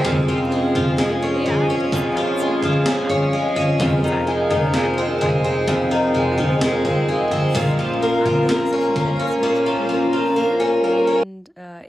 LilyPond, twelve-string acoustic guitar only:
\new Staff \with { instrumentName = "Twelve-string acoustic guitar" } { \clef bass \time 4/4 \key f \minor \tempo 4 = 64 f,16 f16 aes16 f16 aes16 des'16 aes16 des'16 f,16 f16 aes16 f16 aes16 des'16 aes16 des'16 | f,16 ees16 aes16 ees16 aes16 c'16 aes16 c'16 f,16 ees16 aes16 ees16 aes16 c'16 aes16 c'16 | bes,16 f16 bes16 f16 bes16 des'16 bes16 des'16 bes,16 f16 bes16 f16 bes16 des'16 bes16 des'16 | }